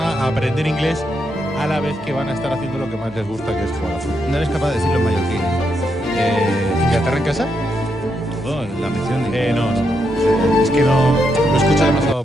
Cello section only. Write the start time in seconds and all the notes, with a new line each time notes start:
Already playing: A2
0.64 D2
1.33 G2
2.01 A2
3.38 A4
4.05 G4
4.71 F4
5.37 A4
6.04 A#4
6.70 G4
7.36 A4
8.71 F4
9.39 D4
10.05 E4
10.70 D4
12.02 E4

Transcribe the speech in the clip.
a aprender inglés a la vez que van a estar haciendo lo que más les gusta, que es jugar a fútbol. No eres capaz de decirlo en mallorquín, ¿eh? Eh, ¿Inglaterra en casa? Todo, la mención de Eh, no, no, no, no sería. Es que no lo escucho demasiado